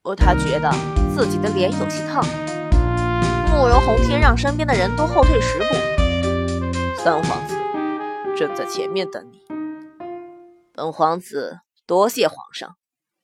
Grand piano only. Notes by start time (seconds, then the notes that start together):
0.22 D#4
0.71 G4
0.96 F4
1.21 G4
1.97 D#4
2.47 F4
2.72 D4
3.22 G4
3.47 F4
3.73 G4
4.47 D4
4.98 F4
5.23 D4
5.73 G4
5.98 F4
6.23 G4
6.98 F4
7.49 G4
7.74 D#4
8.24 G4
8.49 F4
8.75 G4
9.50 D#4
10.00 F4